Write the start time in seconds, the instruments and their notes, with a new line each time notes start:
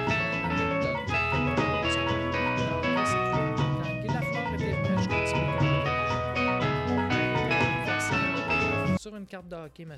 0.06 fingered electric bass A1, nylon-string guitar A2 E3 A3 C#4 E4, muted conga, high conga, low agogo, shekere
0.10 clean electric guitar A4 E5
0.20 clean electric guitar C#5, shekere
0.32 nylon-string guitar C#4, clean electric guitar B4, shekere
0.44 fingered electric bass E2, low agogo
0.50 clean electric guitar C#4 A4
0.55 nylon-string guitar E3, clean electric guitar A4, shekere
0.69 fingered electric bass A1, clean electric guitar C#5, shekere
0.80 fingered electric bass A2, clean electric guitar C#5, muted conga, high conga, shekere
0.95 clean electric guitar B4, low agogo
1.05 fingered electric bass E1, clean electric guitar G#4, muted nylon-string guitar stroke, muted conga, shekere
1.10 clean electric guitar G#4 E5
1.32 nylon-string guitar B3, clean electric guitar B4, muted conga, high conga, low agogo, shekere
1.44 fingered electric bass E1, clean electric guitar C#5, shekere
1.57 nylon-string guitar E3, clean electric guitar G#4 D#5, high conga, low agogo, shekere
1.73 clean electric guitar B4
1.82 fingered electric bass E1, clean electric guitar E4 C#5, shekere
1.95 clean electric guitar G#4, shekere
2.07 nylon-string guitar B2 G#3, clean electric guitar B4, muted conga, low agogo, shekere
2.20 shekere
2.32 clean electric guitar D#4 B4 C#5, shekere
2.37 nylon-string guitar B3
2.45 fingered electric bass B1, low agogo
2.57 nylon-string guitar E3 G#3, clean electric guitar B4, high conga, shekere
2.71 fingered electric bass E1, shekere
2.83 fingered electric bass A1, nylon-string guitar B3, clean electric guitar E4 C#5, muted conga, shekere
2.96 clean electric guitar F#4 G#4 D#5, low agogo
3.08 fingered electric bass B1, clean electric guitar F#4, muted nylon-string guitar stroke, muted conga, shekere
3.21 shekere
3.32 nylon-string guitar D#4, clean electric guitar A4, muted conga, high conga, low agogo, shekere
3.45 fingered electric bass B1, shekere
3.57 nylon-string guitar D#3, clean electric guitar B4, high conga, low agogo, shekere
3.71 shekere
3.83 fingered electric bass B1, clean electric guitar D#5, shekere
4.08 fingered electric bass A1, nylon-string guitar A2 E4, muted conga, high conga, low agogo, shekere
4.21 clean electric guitar C#5, shekere
4.33 nylon-string guitar C#4, clean electric guitar B4, shekere
4.46 fingered electric bass E2, low agogo, shekere
4.59 nylon-string guitar G#2, clean electric guitar A4, high conga, shekere
4.71 fingered electric bass A1, clean electric guitar C#5, high conga, shekere
4.84 nylon-string guitar F#2, fingered electric bass A2, clean electric guitar C#5, low conga, shekere
4.96 clean electric guitar B4, low conga, low agogo, shekere
5.08 fingered electric bass E1, nylon-string guitar E2 G#4, alto saxophone G#3, clean electric guitar E4 G#4 B4, muted conga, shekere
5.34 clean electric guitar B4, muted conga, high conga, low agogo, shekere
5.47 fingered electric bass E1, clean electric guitar C#5, shekere
5.58 nylon-string guitar E3, alto saxophone G#3, high conga, low agogo, shekere
5.62 clean electric guitar E4 C#5
5.73 clean electric guitar B4
5.85 fingered electric bass E1, alto saxophone B3, clean electric guitar F#4 D#5, shekere
5.97 clean electric guitar G#4, shekere
6.10 nylon-string guitar B2 G#3, clean electric guitar B4, muted conga, low agogo, shekere
6.23 shekere
6.35 alto saxophone B3, nylon-string guitar B3, clean electric guitar F#4 C#5 D#5, shekere
6.47 fingered electric bass B1, low agogo
6.60 nylon-string guitar E3 G#3, alto saxophone B3, clean electric guitar G#4 B4 E5, high conga, shekere
6.73 fingered electric bass E1, shekere
6.84 fingered electric bass F#2, nylon-string guitar B3, muted conga, shekere
6.97 clean electric guitar G#4, low agogo
7.09 fingered electric bass B1, nylon-string guitar B2 F#4, alto saxophone D#4, clean electric guitar F#4 B4 F#5, muted conga, shekere
7.35 clean electric guitar A4, muted conga, high conga, low agogo, shekere
7.47 fingered electric bass B1, alto saxophone E4, clean electric guitar B4 G#5, shekere
7.60 nylon-string guitar D#3, clean electric guitar B4, high conga, low agogo, shekere
7.83 fingered electric bass G#1, alto saxophone D#4, clean electric guitar A4 D#5, shekere
7.88 clean electric guitar F#5
7.99 shekere
8.08 fingered electric bass A1, nylon-string guitar A2 E4, alto saxophone C#4, clean electric guitar A4, muted conga, high conga, low agogo, shekere
8.13 clean electric guitar E5
8.24 clean electric guitar C#5, shekere
8.34 nylon-string guitar C#4, clean electric guitar B4, shekere
8.46 fingered electric bass E2, clean electric guitar G#4 E5, low agogo
8.51 alto saxophone C#4
8.60 nylon-string guitar G#2, clean electric guitar A4, shekere
8.72 fingered electric bass A1, clean electric guitar C#5, shekere
8.84 fingered electric bass F#1, nylon-string guitar F#2, clean electric guitar C#5, muted conga, high conga, shekere